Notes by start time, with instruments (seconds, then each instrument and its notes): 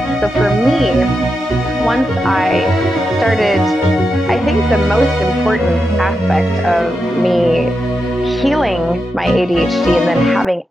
Already playing: clarinet D#5, violin section D#5 F#5, flute section F#5
0.05 double bass section B1, viola section B3, cello section C#4
0.20 double bass section B1, viola section D#4
0.34 double bass section B1, cello section D#4, viola section F#4, clarinet D#5, flute section F#5
0.50 double bass section B1, viola section D#4
0.64 double bass section B1, viola section B3, cello section C#4
0.78 double bass section B1, viola section D#4
0.92 double bass section B1, cello section B3, viola section F#4, clarinet D#5, flute section F#5
1.07 double bass section B1, viola section D#4
1.21 double bass section B1, viola section B3, cello section D#4
1.50 double bass section B1, cello section B3, viola section F#4, clarinet D#5, flute section F#5
1.65 double bass section B1, viola section D#4
1.79 double bass section B1, viola section B3, cello section D#4
1.94 double bass section B1, viola section D#4
2.08 double bass section F#2, cello section C#4, viola section A#4, clarinet A#4, violin section C#5 F#5, flute section F#5
2.23 double bass section F#2, viola section F#4
2.36 double bass section F#2, viola section C#4, cello section D#4
2.51 double bass section F#2, viola section F#4
2.65 double bass section F#2, cello section E4, viola section A#4
2.80 double bass section F#2, viola section F#4
2.95 double bass section F#2, viola section C#4, cello section D#4
3.09 double bass section F#2, viola section F#4
3.23 double bass section F#2, cello section C#4, viola section A#4, clarinet A#4, flute section F#5
3.38 double bass section F#2, viola section F#4
3.53 double bass section F#2, viola section C#4, cello section D#4
3.82 double bass section F#2, cello section D#4, viola section A#4
3.97 double bass section F#2, viola section F#4
4.12 double bass section F#2, cello section C#4, viola section C#4
4.26 double bass section F#2, viola section F#4
4.41 double bass section D#2, cello section A#3, viola section B4, clarinet B4, violin section D#5 F#5, flute section F#5
4.71 cello section B3
5.00 cello section C#4
5.30 cello section B3
5.59 double bass section E2, cello section A#3, clarinet B4, viola section B4, flute section C#5, violin section C#5 E5
5.89 cello section G#3, flute section D#5
6.05 cello section A#3
6.19 double bass section F#2, cello section F#3, viola section A#4, clarinet A#4, violin section C#5 E5, flute section E5
6.48 cello section A#3, clarinet G#4
6.79 double bass section B1, cello section A#3, clarinet F#4, viola section F#4, violin section B4 D#5, flute section D#5
7.41 cello section B3, clarinet F#4, viola section F#4, violin section B4 D#5, flute section D#5
9.25 double bass section B1, french horn section F#3, cello section B3, violin section F#4 B4, viola section B4 D#5
9.55 double bass section B1, french horn section A#3, cello section C#4, viola section B4 D#5, violin section C#5
9.84 double bass section B1, french horn section B3, cello section D#4, viola section B4 D#5, violin section D#5
10.15 double bass section B1, french horn section A#3, cello section C#4, viola section B4 D#5, violin section C#5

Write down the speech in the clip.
So for me, once I started, I think the most important aspect of me healing my ADHD and then having